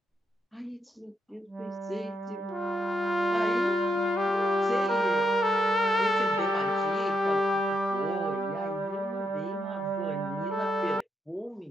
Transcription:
1.44 duduk G3
2.52 trumpet F4
4.17 trumpet G4
4.89 trumpet A#4
5.43 trumpet A4
6.39 trumpet G4
10.52 trumpet A4

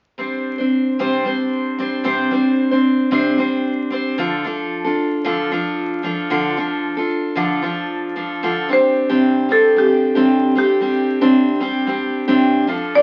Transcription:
0.18 steel-string acoustic guitar G3 C4 D4 C5
0.58 steel-string acoustic guitar C4 D4 C5
0.99 steel-string acoustic guitar C3 G3 C4 D4 C5
1.25 steel-string acoustic guitar G3 C4 D4 C5
1.78 steel-string acoustic guitar G3 C4 D4 C5
2.04 steel-string acoustic guitar C3 G3 C4 D4 C5
2.31 steel-string acoustic guitar G3 C4 D4 C5
2.71 steel-string acoustic guitar C4 D4 C5
3.11 steel-string acoustic guitar C3 G3 C4 D4 C5
3.38 steel-string acoustic guitar G3 C4 D4 C5
3.90 steel-string acoustic guitar G3 C4 D4 C5
4.18 steel-string acoustic guitar D3 F3 D4 F4 A4
4.44 steel-string acoustic guitar F3 D4 F4 A4
4.84 steel-string acoustic guitar D4 F4 A4
5.24 steel-string acoustic guitar D3 F3 D4 F4 A4
5.51 steel-string acoustic guitar F3 D4 F4 A4
6.03 steel-string acoustic guitar F3 D4 F4 A4
6.30 steel-string acoustic guitar D3 F3 D4 F4 A4
6.57 steel-string acoustic guitar F3 D4 F4 A4
6.97 steel-string acoustic guitar D4 F4 A4
7.35 steel-string acoustic guitar D3 F3 D4 F4 A4
7.62 steel-string acoustic guitar F3 D4 F4 A4
8.16 steel-string acoustic guitar F3 D4 F4 A4
8.43 steel-string acoustic guitar D3 F3 D4 F4 A4
8.69 steel-string acoustic guitar G3 C4 D4 G4
8.73 marimba C5
9.09 steel-string acoustic guitar C3 G3 C4 D4 G4
9.49 steel-string acoustic guitar G3 C4 D4 G4, marimba A4
9.76 steel-string acoustic guitar G3 C4 D4 G4, marimba G4
10.15 steel-string acoustic guitar C3 G3 C4 D4 G4
10.55 steel-string acoustic guitar G3 C4 D4 G4, marimba G4
10.81 steel-string acoustic guitar G3 C4 D4 G4
11.21 steel-string acoustic guitar C3 G3 C4 D4 G4
11.60 steel-string acoustic guitar G3 C4 D4 G4
11.87 steel-string acoustic guitar G3 C4 D4 G4
12.28 steel-string acoustic guitar C3 G3 C4 D4 G4
12.67 steel-string acoustic guitar F3 D4 F4 A4
12.95 steel-string acoustic guitar F3 D4 F4 A4, marimba D5

